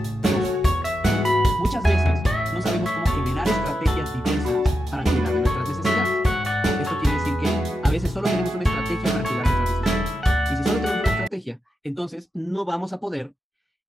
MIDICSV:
0, 0, Header, 1, 7, 480
1, 0, Start_track
1, 0, Key_signature, 3, "major"
1, 0, Tempo, 400534
1, 774, Time_signature, 4, 2, 24, 8
1, 13512, End_track
2, 0, Start_track
2, 0, Title_t, "Clean electric guitar"
2, 0, Program_c, 0, 27
2, 778, Note_on_c, 0, 73, 105
2, 1006, Note_off_c, 0, 73, 0
2, 1011, Note_on_c, 0, 76, 93
2, 1246, Note_off_c, 0, 76, 0
2, 1251, Note_on_c, 0, 78, 89
2, 1486, Note_off_c, 0, 78, 0
2, 1498, Note_on_c, 0, 83, 99
2, 2196, Note_off_c, 0, 83, 0
2, 2218, Note_on_c, 0, 80, 103
2, 2683, Note_off_c, 0, 80, 0
2, 2709, Note_on_c, 0, 73, 68
2, 2712, Note_on_c, 0, 76, 88
2, 3275, Note_off_c, 0, 76, 0
2, 3275, Note_on_c, 0, 74, 88
2, 3375, Note_off_c, 0, 73, 0
2, 3410, Note_off_c, 0, 74, 0
2, 3425, Note_on_c, 0, 73, 61
2, 3427, Note_on_c, 0, 76, 75
2, 3645, Note_off_c, 0, 73, 0
2, 3668, Note_off_c, 0, 76, 0
2, 3674, Note_on_c, 0, 69, 68
2, 3681, Note_on_c, 0, 73, 84
2, 4113, Note_off_c, 0, 69, 0
2, 4148, Note_off_c, 0, 73, 0
2, 4153, Note_on_c, 0, 64, 63
2, 4153, Note_on_c, 0, 71, 76
2, 4591, Note_off_c, 0, 64, 0
2, 4636, Note_on_c, 0, 66, 64
2, 4640, Note_off_c, 0, 71, 0
2, 4645, Note_on_c, 0, 69, 84
2, 6259, Note_off_c, 0, 66, 0
2, 6261, Note_off_c, 0, 69, 0
2, 6540, Note_on_c, 0, 69, 70
2, 6551, Note_on_c, 0, 73, 100
2, 6985, Note_off_c, 0, 69, 0
2, 6997, Note_off_c, 0, 73, 0
2, 7011, Note_on_c, 0, 73, 79
2, 7023, Note_on_c, 0, 76, 97
2, 7460, Note_off_c, 0, 73, 0
2, 7466, Note_off_c, 0, 76, 0
2, 7492, Note_on_c, 0, 73, 83
2, 7506, Note_on_c, 0, 78, 98
2, 7717, Note_off_c, 0, 73, 0
2, 7735, Note_off_c, 0, 78, 0
2, 7744, Note_on_c, 0, 74, 73
2, 7749, Note_on_c, 0, 78, 95
2, 8186, Note_off_c, 0, 74, 0
2, 8224, Note_on_c, 0, 69, 69
2, 8233, Note_on_c, 0, 73, 83
2, 8236, Note_off_c, 0, 78, 0
2, 8444, Note_off_c, 0, 69, 0
2, 8446, Note_off_c, 0, 73, 0
2, 8471, Note_on_c, 0, 68, 66
2, 8472, Note_on_c, 0, 71, 85
2, 9854, Note_off_c, 0, 68, 0
2, 9854, Note_off_c, 0, 71, 0
2, 10375, Note_on_c, 0, 73, 93
2, 10382, Note_on_c, 0, 69, 74
2, 11046, Note_off_c, 0, 73, 0
2, 11049, Note_off_c, 0, 69, 0
2, 11082, Note_on_c, 0, 73, 81
2, 11098, Note_on_c, 0, 69, 60
2, 11304, Note_off_c, 0, 69, 0
2, 11309, Note_on_c, 0, 71, 94
2, 11324, Note_off_c, 0, 73, 0
2, 11328, Note_on_c, 0, 64, 69
2, 11776, Note_off_c, 0, 64, 0
2, 11780, Note_off_c, 0, 71, 0
2, 11784, Note_on_c, 0, 69, 85
2, 11811, Note_on_c, 0, 64, 67
2, 12257, Note_off_c, 0, 64, 0
2, 12262, Note_on_c, 0, 78, 102
2, 12286, Note_off_c, 0, 69, 0
2, 12291, Note_on_c, 0, 74, 83
2, 12948, Note_off_c, 0, 78, 0
2, 12962, Note_off_c, 0, 74, 0
2, 12992, Note_on_c, 0, 78, 90
2, 13025, Note_on_c, 0, 74, 69
2, 13225, Note_off_c, 0, 78, 0
2, 13230, Note_on_c, 0, 76, 97
2, 13241, Note_off_c, 0, 74, 0
2, 13269, Note_on_c, 0, 69, 75
2, 13512, Note_off_c, 0, 69, 0
2, 13512, Note_off_c, 0, 76, 0
2, 13512, End_track
3, 0, Start_track
3, 0, Title_t, "Honky-tonk piano"
3, 0, Program_c, 1, 3
3, 284, Note_on_c, 1, 66, 94
3, 290, Note_on_c, 1, 69, 81
3, 296, Note_on_c, 1, 73, 95
3, 644, Note_off_c, 1, 66, 0
3, 648, Note_off_c, 1, 69, 0
3, 651, Note_off_c, 1, 73, 0
3, 1251, Note_on_c, 1, 66, 74
3, 1256, Note_on_c, 1, 68, 63
3, 1259, Note_on_c, 1, 76, 77
3, 1608, Note_off_c, 1, 66, 0
3, 1611, Note_off_c, 1, 68, 0
3, 1613, Note_off_c, 1, 76, 0
3, 2205, Note_on_c, 1, 66, 73
3, 2206, Note_on_c, 1, 68, 71
3, 2216, Note_on_c, 1, 76, 81
3, 2566, Note_off_c, 1, 66, 0
3, 2567, Note_off_c, 1, 68, 0
3, 2572, Note_off_c, 1, 76, 0
3, 3158, Note_on_c, 1, 64, 67
3, 3166, Note_on_c, 1, 69, 60
3, 3174, Note_on_c, 1, 73, 71
3, 3523, Note_off_c, 1, 64, 0
3, 3527, Note_off_c, 1, 69, 0
3, 3531, Note_off_c, 1, 73, 0
3, 4137, Note_on_c, 1, 64, 68
3, 4137, Note_on_c, 1, 69, 68
3, 4143, Note_on_c, 1, 73, 77
3, 4492, Note_off_c, 1, 64, 0
3, 4492, Note_off_c, 1, 69, 0
3, 4496, Note_off_c, 1, 73, 0
3, 5089, Note_on_c, 1, 62, 70
3, 5092, Note_on_c, 1, 66, 66
3, 5092, Note_on_c, 1, 69, 74
3, 5331, Note_on_c, 1, 83, 64
3, 5446, Note_off_c, 1, 83, 0
3, 5448, Note_off_c, 1, 62, 0
3, 5450, Note_off_c, 1, 66, 0
3, 5450, Note_off_c, 1, 69, 0
3, 5451, Note_on_c, 1, 81, 66
3, 5566, Note_off_c, 1, 81, 0
3, 5577, Note_on_c, 1, 80, 67
3, 5912, Note_off_c, 1, 80, 0
3, 5948, Note_on_c, 1, 78, 67
3, 6050, Note_off_c, 1, 78, 0
3, 6059, Note_on_c, 1, 62, 86
3, 6061, Note_on_c, 1, 66, 80
3, 6067, Note_on_c, 1, 78, 69
3, 6074, Note_on_c, 1, 71, 92
3, 6413, Note_off_c, 1, 62, 0
3, 6414, Note_off_c, 1, 66, 0
3, 6421, Note_off_c, 1, 71, 0
3, 6509, Note_off_c, 1, 78, 0
3, 7001, Note_on_c, 1, 61, 69
3, 7008, Note_on_c, 1, 66, 58
3, 7008, Note_on_c, 1, 69, 72
3, 7363, Note_off_c, 1, 61, 0
3, 7367, Note_off_c, 1, 66, 0
3, 7367, Note_off_c, 1, 69, 0
3, 7963, Note_on_c, 1, 61, 68
3, 7969, Note_on_c, 1, 66, 68
3, 7971, Note_on_c, 1, 69, 83
3, 8324, Note_off_c, 1, 61, 0
3, 8327, Note_off_c, 1, 66, 0
3, 8328, Note_off_c, 1, 69, 0
3, 8930, Note_on_c, 1, 64, 66
3, 8943, Note_on_c, 1, 66, 63
3, 8946, Note_on_c, 1, 68, 77
3, 9287, Note_off_c, 1, 64, 0
3, 9294, Note_off_c, 1, 66, 0
3, 9295, Note_off_c, 1, 68, 0
3, 9879, Note_on_c, 1, 64, 85
3, 9881, Note_on_c, 1, 66, 76
3, 9894, Note_on_c, 1, 68, 95
3, 10241, Note_off_c, 1, 64, 0
3, 10242, Note_off_c, 1, 66, 0
3, 10249, Note_off_c, 1, 68, 0
3, 10829, Note_on_c, 1, 61, 67
3, 10833, Note_on_c, 1, 64, 62
3, 10842, Note_on_c, 1, 69, 69
3, 11196, Note_off_c, 1, 61, 0
3, 11198, Note_off_c, 1, 64, 0
3, 11202, Note_off_c, 1, 69, 0
3, 11810, Note_on_c, 1, 61, 72
3, 11817, Note_on_c, 1, 64, 68
3, 11818, Note_on_c, 1, 69, 77
3, 12166, Note_off_c, 1, 61, 0
3, 12169, Note_off_c, 1, 64, 0
3, 12170, Note_off_c, 1, 69, 0
3, 12763, Note_on_c, 1, 62, 66
3, 12773, Note_on_c, 1, 66, 63
3, 12773, Note_on_c, 1, 69, 75
3, 13122, Note_off_c, 1, 62, 0
3, 13126, Note_off_c, 1, 66, 0
3, 13127, Note_off_c, 1, 69, 0
3, 13512, End_track
4, 0, Start_track
4, 0, Title_t, "Steel-string acoustic guitar"
4, 0, Program_c, 2, 25
4, 0, Note_on_c, 2, 49, 92
4, 274, Note_on_c, 2, 54, 69
4, 284, Note_on_c, 2, 57, 84
4, 291, Note_on_c, 2, 61, 85
4, 295, Note_on_c, 2, 66, 93
4, 503, Note_off_c, 2, 66, 0
4, 514, Note_off_c, 2, 54, 0
4, 518, Note_on_c, 2, 66, 68
4, 520, Note_off_c, 2, 57, 0
4, 523, Note_off_c, 2, 61, 0
4, 541, Note_on_c, 2, 61, 54
4, 719, Note_off_c, 2, 49, 0
4, 757, Note_off_c, 2, 66, 0
4, 768, Note_off_c, 2, 61, 0
4, 770, Note_on_c, 2, 40, 83
4, 1249, Note_on_c, 2, 52, 78
4, 1259, Note_on_c, 2, 56, 80
4, 1272, Note_on_c, 2, 59, 93
4, 1276, Note_on_c, 2, 66, 87
4, 1480, Note_off_c, 2, 66, 0
4, 1483, Note_off_c, 2, 52, 0
4, 1487, Note_off_c, 2, 56, 0
4, 1494, Note_off_c, 2, 59, 0
4, 1494, Note_on_c, 2, 66, 60
4, 1517, Note_on_c, 2, 59, 49
4, 1685, Note_off_c, 2, 40, 0
4, 1725, Note_off_c, 2, 66, 0
4, 1733, Note_on_c, 2, 42, 85
4, 1737, Note_off_c, 2, 59, 0
4, 2191, Note_off_c, 2, 42, 0
4, 2212, Note_on_c, 2, 44, 84
4, 2671, Note_off_c, 2, 44, 0
4, 2695, Note_on_c, 2, 45, 82
4, 3174, Note_on_c, 2, 52, 54
4, 3188, Note_on_c, 2, 57, 59
4, 3194, Note_on_c, 2, 61, 57
4, 3201, Note_on_c, 2, 64, 61
4, 3609, Note_off_c, 2, 45, 0
4, 3632, Note_off_c, 2, 52, 0
4, 3639, Note_off_c, 2, 57, 0
4, 3642, Note_off_c, 2, 61, 0
4, 3645, Note_off_c, 2, 64, 0
4, 3660, Note_on_c, 2, 47, 78
4, 4115, Note_off_c, 2, 47, 0
4, 4133, Note_on_c, 2, 49, 68
4, 4592, Note_off_c, 2, 49, 0
4, 4618, Note_on_c, 2, 50, 81
4, 5080, Note_off_c, 2, 50, 0
4, 5094, Note_on_c, 2, 50, 57
4, 5103, Note_on_c, 2, 57, 54
4, 5112, Note_on_c, 2, 62, 57
4, 5123, Note_on_c, 2, 66, 59
4, 5312, Note_off_c, 2, 66, 0
4, 5326, Note_off_c, 2, 50, 0
4, 5326, Note_on_c, 2, 66, 59
4, 5330, Note_off_c, 2, 57, 0
4, 5335, Note_off_c, 2, 62, 0
4, 5350, Note_on_c, 2, 62, 45
4, 5562, Note_off_c, 2, 66, 0
4, 5574, Note_off_c, 2, 62, 0
4, 5584, Note_on_c, 2, 45, 81
4, 6064, Note_on_c, 2, 50, 58
4, 6071, Note_on_c, 2, 57, 48
4, 6079, Note_on_c, 2, 62, 54
4, 6085, Note_on_c, 2, 66, 56
4, 6285, Note_off_c, 2, 66, 0
4, 6291, Note_off_c, 2, 50, 0
4, 6294, Note_off_c, 2, 57, 0
4, 6298, Note_off_c, 2, 62, 0
4, 6299, Note_on_c, 2, 66, 62
4, 6321, Note_on_c, 2, 62, 46
4, 6492, Note_off_c, 2, 45, 0
4, 6528, Note_off_c, 2, 66, 0
4, 6534, Note_on_c, 2, 42, 87
4, 6540, Note_off_c, 2, 62, 0
4, 7003, Note_on_c, 2, 54, 55
4, 7008, Note_on_c, 2, 57, 56
4, 7015, Note_on_c, 2, 61, 63
4, 7023, Note_on_c, 2, 66, 66
4, 7231, Note_off_c, 2, 66, 0
4, 7240, Note_off_c, 2, 54, 0
4, 7243, Note_off_c, 2, 57, 0
4, 7246, Note_off_c, 2, 61, 0
4, 7246, Note_on_c, 2, 66, 55
4, 7269, Note_on_c, 2, 61, 44
4, 7447, Note_off_c, 2, 42, 0
4, 7481, Note_off_c, 2, 66, 0
4, 7484, Note_on_c, 2, 44, 85
4, 7493, Note_off_c, 2, 61, 0
4, 7946, Note_off_c, 2, 44, 0
4, 8444, Note_on_c, 2, 40, 87
4, 8920, Note_on_c, 2, 52, 60
4, 8928, Note_on_c, 2, 56, 56
4, 8937, Note_on_c, 2, 59, 60
4, 8947, Note_on_c, 2, 66, 63
4, 9361, Note_off_c, 2, 40, 0
4, 9383, Note_off_c, 2, 52, 0
4, 9387, Note_off_c, 2, 56, 0
4, 9392, Note_off_c, 2, 59, 0
4, 9396, Note_off_c, 2, 66, 0
4, 9412, Note_on_c, 2, 42, 75
4, 9869, Note_off_c, 2, 42, 0
4, 9886, Note_on_c, 2, 44, 69
4, 10346, Note_off_c, 2, 44, 0
4, 10365, Note_on_c, 2, 45, 80
4, 10835, Note_on_c, 2, 52, 52
4, 10848, Note_on_c, 2, 57, 56
4, 10857, Note_on_c, 2, 61, 64
4, 10863, Note_on_c, 2, 64, 63
4, 11281, Note_off_c, 2, 45, 0
4, 11300, Note_off_c, 2, 52, 0
4, 11306, Note_off_c, 2, 57, 0
4, 11311, Note_off_c, 2, 61, 0
4, 11314, Note_off_c, 2, 64, 0
4, 11323, Note_on_c, 2, 47, 79
4, 11783, Note_off_c, 2, 47, 0
4, 11815, Note_on_c, 2, 49, 74
4, 12269, Note_off_c, 2, 49, 0
4, 12288, Note_on_c, 2, 50, 80
4, 12760, Note_off_c, 2, 50, 0
4, 12775, Note_on_c, 2, 50, 56
4, 12782, Note_on_c, 2, 57, 61
4, 12789, Note_on_c, 2, 62, 62
4, 12795, Note_on_c, 2, 66, 67
4, 13228, Note_off_c, 2, 50, 0
4, 13232, Note_off_c, 2, 57, 0
4, 13235, Note_off_c, 2, 62, 0
4, 13238, Note_off_c, 2, 66, 0
4, 13258, Note_on_c, 2, 45, 83
4, 13512, Note_off_c, 2, 45, 0
4, 13512, End_track
5, 0, Start_track
5, 0, Title_t, "Upright bass"
5, 0, Program_c, 3, 32
5, 0, Note_on_c, 3, 45, 88
5, 279, Note_off_c, 3, 45, 0
5, 288, Note_on_c, 3, 42, 83
5, 514, Note_off_c, 3, 42, 0
5, 769, Note_on_c, 3, 40, 89
5, 1238, Note_off_c, 3, 40, 0
5, 1246, Note_on_c, 3, 44, 90
5, 1716, Note_off_c, 3, 44, 0
5, 1738, Note_on_c, 3, 42, 83
5, 2203, Note_off_c, 3, 42, 0
5, 2210, Note_on_c, 3, 40, 88
5, 2679, Note_off_c, 3, 40, 0
5, 2699, Note_on_c, 3, 33, 85
5, 3406, Note_off_c, 3, 33, 0
5, 3661, Note_on_c, 3, 28, 75
5, 4367, Note_off_c, 3, 28, 0
5, 4623, Note_on_c, 3, 38, 85
5, 5328, Note_off_c, 3, 38, 0
5, 5578, Note_on_c, 3, 38, 76
5, 5986, Note_off_c, 3, 38, 0
5, 6055, Note_on_c, 3, 40, 75
5, 6464, Note_off_c, 3, 40, 0
5, 6536, Note_on_c, 3, 42, 89
5, 7243, Note_off_c, 3, 42, 0
5, 7489, Note_on_c, 3, 44, 76
5, 7900, Note_off_c, 3, 44, 0
5, 7963, Note_on_c, 3, 42, 81
5, 8376, Note_off_c, 3, 42, 0
5, 8450, Note_on_c, 3, 40, 86
5, 9159, Note_off_c, 3, 40, 0
5, 9408, Note_on_c, 3, 35, 82
5, 10117, Note_off_c, 3, 35, 0
5, 10372, Note_on_c, 3, 33, 86
5, 11079, Note_off_c, 3, 33, 0
5, 11333, Note_on_c, 3, 28, 74
5, 12040, Note_off_c, 3, 28, 0
5, 12295, Note_on_c, 3, 38, 88
5, 13000, Note_off_c, 3, 38, 0
5, 13252, Note_on_c, 3, 33, 77
5, 13512, Note_off_c, 3, 33, 0
5, 13512, End_track
6, 0, Start_track
6, 0, Title_t, "Muted upright bass strokes"
6, 530, Note_on_c, 9, 29, 42
6, 650, Note_off_c, 9, 29, 0
6, 13512, End_track
7, 0, Start_track
7, 0, Title_t, "Drums"
7, 50, Note_on_c, 9, 42, 60
7, 170, Note_off_c, 9, 42, 0
7, 293, Note_on_c, 9, 38, 111
7, 293, Note_on_c, 9, 42, 91
7, 413, Note_off_c, 9, 38, 0
7, 413, Note_off_c, 9, 42, 0
7, 535, Note_on_c, 9, 42, 68
7, 655, Note_off_c, 9, 42, 0
7, 772, Note_on_c, 9, 36, 109
7, 775, Note_on_c, 9, 42, 90
7, 892, Note_off_c, 9, 36, 0
7, 895, Note_off_c, 9, 42, 0
7, 1016, Note_on_c, 9, 42, 65
7, 1136, Note_off_c, 9, 42, 0
7, 1253, Note_on_c, 9, 38, 102
7, 1253, Note_on_c, 9, 42, 83
7, 1373, Note_off_c, 9, 38, 0
7, 1373, Note_off_c, 9, 42, 0
7, 1499, Note_on_c, 9, 42, 66
7, 1619, Note_off_c, 9, 42, 0
7, 1735, Note_on_c, 9, 36, 118
7, 1736, Note_on_c, 9, 42, 87
7, 1855, Note_off_c, 9, 36, 0
7, 1856, Note_off_c, 9, 42, 0
7, 1977, Note_on_c, 9, 36, 80
7, 1983, Note_on_c, 9, 42, 61
7, 2097, Note_off_c, 9, 36, 0
7, 2103, Note_off_c, 9, 42, 0
7, 2224, Note_on_c, 9, 38, 58
7, 2344, Note_off_c, 9, 38, 0
7, 2464, Note_on_c, 9, 43, 90
7, 2584, Note_off_c, 9, 43, 0
7, 2700, Note_on_c, 9, 36, 106
7, 2702, Note_on_c, 9, 42, 72
7, 2819, Note_off_c, 9, 36, 0
7, 2822, Note_off_c, 9, 42, 0
7, 2944, Note_on_c, 9, 42, 58
7, 3063, Note_off_c, 9, 42, 0
7, 3181, Note_on_c, 9, 38, 100
7, 3181, Note_on_c, 9, 42, 79
7, 3301, Note_off_c, 9, 38, 0
7, 3301, Note_off_c, 9, 42, 0
7, 3423, Note_on_c, 9, 42, 64
7, 3542, Note_off_c, 9, 42, 0
7, 3663, Note_on_c, 9, 36, 101
7, 3664, Note_on_c, 9, 42, 85
7, 3783, Note_off_c, 9, 36, 0
7, 3784, Note_off_c, 9, 42, 0
7, 3904, Note_on_c, 9, 42, 58
7, 4024, Note_off_c, 9, 42, 0
7, 4142, Note_on_c, 9, 38, 98
7, 4142, Note_on_c, 9, 42, 84
7, 4262, Note_off_c, 9, 38, 0
7, 4262, Note_off_c, 9, 42, 0
7, 4380, Note_on_c, 9, 42, 63
7, 4500, Note_off_c, 9, 42, 0
7, 4623, Note_on_c, 9, 36, 102
7, 4627, Note_on_c, 9, 42, 84
7, 4743, Note_off_c, 9, 36, 0
7, 4747, Note_off_c, 9, 42, 0
7, 4864, Note_on_c, 9, 42, 58
7, 4984, Note_off_c, 9, 42, 0
7, 5102, Note_on_c, 9, 38, 95
7, 5102, Note_on_c, 9, 42, 71
7, 5222, Note_off_c, 9, 38, 0
7, 5222, Note_off_c, 9, 42, 0
7, 5344, Note_on_c, 9, 42, 60
7, 5464, Note_off_c, 9, 42, 0
7, 5581, Note_on_c, 9, 36, 110
7, 5586, Note_on_c, 9, 42, 82
7, 5701, Note_off_c, 9, 36, 0
7, 5706, Note_off_c, 9, 42, 0
7, 5830, Note_on_c, 9, 42, 55
7, 5950, Note_off_c, 9, 42, 0
7, 6058, Note_on_c, 9, 38, 96
7, 6058, Note_on_c, 9, 42, 76
7, 6177, Note_off_c, 9, 38, 0
7, 6177, Note_off_c, 9, 42, 0
7, 6300, Note_on_c, 9, 42, 58
7, 6420, Note_off_c, 9, 42, 0
7, 6537, Note_on_c, 9, 36, 101
7, 6537, Note_on_c, 9, 42, 80
7, 6657, Note_off_c, 9, 36, 0
7, 6657, Note_off_c, 9, 42, 0
7, 6776, Note_on_c, 9, 42, 55
7, 6896, Note_off_c, 9, 42, 0
7, 7007, Note_on_c, 9, 38, 98
7, 7007, Note_on_c, 9, 42, 71
7, 7127, Note_off_c, 9, 38, 0
7, 7127, Note_off_c, 9, 42, 0
7, 7252, Note_on_c, 9, 42, 57
7, 7371, Note_off_c, 9, 42, 0
7, 7489, Note_on_c, 9, 42, 87
7, 7490, Note_on_c, 9, 36, 110
7, 7609, Note_off_c, 9, 42, 0
7, 7610, Note_off_c, 9, 36, 0
7, 7725, Note_on_c, 9, 42, 57
7, 7845, Note_off_c, 9, 42, 0
7, 7958, Note_on_c, 9, 38, 110
7, 7958, Note_on_c, 9, 42, 84
7, 8078, Note_off_c, 9, 38, 0
7, 8078, Note_off_c, 9, 42, 0
7, 8202, Note_on_c, 9, 42, 60
7, 8322, Note_off_c, 9, 42, 0
7, 8442, Note_on_c, 9, 42, 87
7, 8448, Note_on_c, 9, 36, 108
7, 8561, Note_off_c, 9, 42, 0
7, 8568, Note_off_c, 9, 36, 0
7, 8685, Note_on_c, 9, 42, 58
7, 8805, Note_off_c, 9, 42, 0
7, 8925, Note_on_c, 9, 38, 100
7, 8925, Note_on_c, 9, 42, 73
7, 9045, Note_off_c, 9, 38, 0
7, 9045, Note_off_c, 9, 42, 0
7, 9166, Note_on_c, 9, 42, 64
7, 9286, Note_off_c, 9, 42, 0
7, 9409, Note_on_c, 9, 42, 81
7, 9410, Note_on_c, 9, 36, 110
7, 9528, Note_off_c, 9, 42, 0
7, 9530, Note_off_c, 9, 36, 0
7, 9647, Note_on_c, 9, 42, 57
7, 9650, Note_on_c, 9, 36, 73
7, 9767, Note_off_c, 9, 42, 0
7, 9770, Note_off_c, 9, 36, 0
7, 9890, Note_on_c, 9, 38, 104
7, 9890, Note_on_c, 9, 42, 75
7, 10010, Note_off_c, 9, 38, 0
7, 10010, Note_off_c, 9, 42, 0
7, 10132, Note_on_c, 9, 42, 57
7, 10252, Note_off_c, 9, 42, 0
7, 10370, Note_on_c, 9, 42, 73
7, 10372, Note_on_c, 9, 36, 100
7, 10490, Note_off_c, 9, 42, 0
7, 10492, Note_off_c, 9, 36, 0
7, 10611, Note_on_c, 9, 42, 57
7, 10730, Note_off_c, 9, 42, 0
7, 10852, Note_on_c, 9, 38, 101
7, 10852, Note_on_c, 9, 42, 71
7, 10972, Note_off_c, 9, 38, 0
7, 10972, Note_off_c, 9, 42, 0
7, 11092, Note_on_c, 9, 42, 61
7, 11212, Note_off_c, 9, 42, 0
7, 11333, Note_on_c, 9, 42, 78
7, 11335, Note_on_c, 9, 36, 104
7, 11452, Note_off_c, 9, 42, 0
7, 11455, Note_off_c, 9, 36, 0
7, 11575, Note_on_c, 9, 42, 58
7, 11695, Note_off_c, 9, 42, 0
7, 11815, Note_on_c, 9, 38, 105
7, 11815, Note_on_c, 9, 42, 78
7, 11935, Note_off_c, 9, 38, 0
7, 11935, Note_off_c, 9, 42, 0
7, 12054, Note_on_c, 9, 42, 60
7, 12174, Note_off_c, 9, 42, 0
7, 12288, Note_on_c, 9, 42, 80
7, 12295, Note_on_c, 9, 36, 108
7, 12408, Note_off_c, 9, 42, 0
7, 12415, Note_off_c, 9, 36, 0
7, 12529, Note_on_c, 9, 42, 59
7, 12649, Note_off_c, 9, 42, 0
7, 12772, Note_on_c, 9, 38, 104
7, 12772, Note_on_c, 9, 42, 75
7, 12891, Note_off_c, 9, 38, 0
7, 12891, Note_off_c, 9, 42, 0
7, 13014, Note_on_c, 9, 42, 64
7, 13134, Note_off_c, 9, 42, 0
7, 13247, Note_on_c, 9, 42, 90
7, 13254, Note_on_c, 9, 36, 106
7, 13367, Note_off_c, 9, 42, 0
7, 13374, Note_off_c, 9, 36, 0
7, 13512, End_track
0, 0, End_of_file